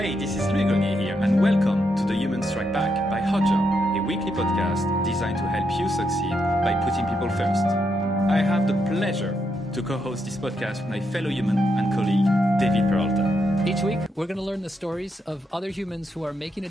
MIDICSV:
0, 0, Header, 1, 2, 480
1, 0, Start_track
1, 0, Key_signature, -3, "minor"
1, 0, Tempo, 660066
1, 295, Time_signature, 6, 3, 24, 8
1, 1256, Tempo, 701754
1, 1736, Tempo, 647249
1, 5096, Tempo, 687285
1, 5576, Tempo, 727273
1, 7496, Tempo, 672646
1, 9998, End_track
2, 0, Start_track
2, 0, Title_t, "Harp"
2, 0, Program_c, 0, 46
2, 0, Note_on_c, 0, 39, 46
2, 0, Note_on_c, 0, 46, 34
2, 0, Note_on_c, 0, 55, 37
2, 0, Note_on_c, 0, 63, 36
2, 0, Note_on_c, 0, 67, 57
2, 0, Note_on_c, 0, 70, 52
2, 0, Note_on_c, 0, 75, 60
2, 33, Note_on_c, 0, 58, 36
2, 277, Note_on_c, 0, 43, 49
2, 282, Note_on_c, 0, 74, 73
2, 307, Note_off_c, 0, 39, 0
2, 307, Note_off_c, 0, 46, 0
2, 508, Note_on_c, 0, 51, 35
2, 514, Note_on_c, 0, 72, 64
2, 690, Note_off_c, 0, 74, 0
2, 753, Note_off_c, 0, 55, 0
2, 762, Note_on_c, 0, 55, 41
2, 895, Note_off_c, 0, 70, 0
2, 987, Note_off_c, 0, 58, 0
2, 994, Note_on_c, 0, 58, 43
2, 997, Note_on_c, 0, 70, 61
2, 1243, Note_off_c, 0, 63, 0
2, 1252, Note_on_c, 0, 63, 39
2, 1342, Note_off_c, 0, 72, 0
2, 1481, Note_off_c, 0, 58, 0
2, 1489, Note_on_c, 0, 58, 41
2, 1718, Note_off_c, 0, 75, 0
2, 1726, Note_on_c, 0, 39, 51
2, 1728, Note_on_c, 0, 75, 79
2, 1745, Note_off_c, 0, 51, 0
2, 1748, Note_off_c, 0, 43, 0
2, 1750, Note_off_c, 0, 70, 0
2, 1751, Note_off_c, 0, 58, 0
2, 1970, Note_on_c, 0, 51, 37
2, 1975, Note_on_c, 0, 79, 69
2, 2201, Note_off_c, 0, 55, 0
2, 2210, Note_on_c, 0, 55, 41
2, 2357, Note_off_c, 0, 67, 0
2, 2459, Note_on_c, 0, 60, 41
2, 2463, Note_on_c, 0, 82, 77
2, 2688, Note_off_c, 0, 63, 0
2, 2689, Note_on_c, 0, 84, 64
2, 2697, Note_on_c, 0, 63, 43
2, 2871, Note_off_c, 0, 82, 0
2, 2925, Note_off_c, 0, 60, 0
2, 2934, Note_on_c, 0, 60, 38
2, 3172, Note_on_c, 0, 41, 54
2, 3175, Note_on_c, 0, 82, 78
2, 3198, Note_off_c, 0, 55, 0
2, 3199, Note_off_c, 0, 39, 0
2, 3199, Note_off_c, 0, 51, 0
2, 3200, Note_off_c, 0, 79, 0
2, 3412, Note_on_c, 0, 48, 37
2, 3654, Note_on_c, 0, 53, 42
2, 3890, Note_off_c, 0, 60, 0
2, 3897, Note_on_c, 0, 60, 40
2, 3902, Note_on_c, 0, 80, 71
2, 4129, Note_off_c, 0, 63, 0
2, 4138, Note_on_c, 0, 63, 40
2, 4373, Note_off_c, 0, 60, 0
2, 4382, Note_on_c, 0, 60, 35
2, 4391, Note_off_c, 0, 82, 0
2, 4603, Note_off_c, 0, 41, 0
2, 4610, Note_on_c, 0, 41, 51
2, 4614, Note_on_c, 0, 77, 72
2, 4620, Note_off_c, 0, 75, 0
2, 4625, Note_off_c, 0, 48, 0
2, 4625, Note_off_c, 0, 84, 0
2, 4633, Note_off_c, 0, 63, 0
2, 4636, Note_off_c, 0, 60, 0
2, 4835, Note_off_c, 0, 53, 0
2, 4842, Note_on_c, 0, 53, 39
2, 4848, Note_on_c, 0, 79, 68
2, 5094, Note_on_c, 0, 56, 37
2, 5099, Note_on_c, 0, 62, 39
2, 5313, Note_off_c, 0, 77, 0
2, 5318, Note_on_c, 0, 43, 44
2, 5324, Note_on_c, 0, 77, 58
2, 5350, Note_off_c, 0, 56, 0
2, 5351, Note_off_c, 0, 41, 0
2, 5351, Note_off_c, 0, 80, 0
2, 5565, Note_off_c, 0, 53, 0
2, 5571, Note_on_c, 0, 53, 35
2, 5575, Note_on_c, 0, 74, 57
2, 5667, Note_off_c, 0, 79, 0
2, 5817, Note_on_c, 0, 55, 31
2, 5820, Note_on_c, 0, 59, 34
2, 6031, Note_on_c, 0, 48, 41
2, 6039, Note_on_c, 0, 51, 30
2, 6044, Note_off_c, 0, 55, 0
2, 6052, Note_on_c, 0, 55, 34
2, 6058, Note_on_c, 0, 60, 31
2, 6073, Note_on_c, 0, 72, 53
2, 6074, Note_off_c, 0, 43, 0
2, 6074, Note_off_c, 0, 77, 0
2, 6078, Note_off_c, 0, 53, 0
2, 6078, Note_off_c, 0, 74, 0
2, 6079, Note_off_c, 0, 62, 0
2, 6082, Note_off_c, 0, 59, 0
2, 7494, Note_off_c, 0, 48, 0
2, 7502, Note_on_c, 0, 48, 48
2, 7504, Note_off_c, 0, 51, 0
2, 7506, Note_on_c, 0, 75, 64
2, 7743, Note_on_c, 0, 63, 33
2, 7975, Note_off_c, 0, 55, 0
2, 7983, Note_on_c, 0, 55, 35
2, 8218, Note_on_c, 0, 79, 63
2, 8222, Note_on_c, 0, 56, 33
2, 8451, Note_off_c, 0, 55, 0
2, 8460, Note_on_c, 0, 55, 38
2, 8631, Note_off_c, 0, 56, 0
2, 8707, Note_on_c, 0, 51, 33
2, 8713, Note_on_c, 0, 77, 64
2, 8724, Note_off_c, 0, 60, 0
2, 8740, Note_off_c, 0, 72, 0
2, 8943, Note_on_c, 0, 39, 49
2, 8962, Note_off_c, 0, 48, 0
2, 8962, Note_off_c, 0, 51, 0
2, 9173, Note_off_c, 0, 55, 0
2, 9181, Note_on_c, 0, 55, 37
2, 9408, Note_off_c, 0, 75, 0
2, 9414, Note_on_c, 0, 51, 39
2, 9418, Note_on_c, 0, 75, 64
2, 9658, Note_on_c, 0, 53, 32
2, 9664, Note_on_c, 0, 72, 60
2, 9895, Note_off_c, 0, 51, 0
2, 9903, Note_on_c, 0, 51, 37
2, 9923, Note_off_c, 0, 77, 0
2, 9998, Note_off_c, 0, 39, 0
2, 9998, Note_off_c, 0, 51, 0
2, 9998, Note_off_c, 0, 53, 0
2, 9998, Note_off_c, 0, 55, 0
2, 9998, Note_off_c, 0, 63, 0
2, 9998, Note_off_c, 0, 72, 0
2, 9998, Note_off_c, 0, 75, 0
2, 9998, Note_off_c, 0, 79, 0
2, 9998, End_track
0, 0, End_of_file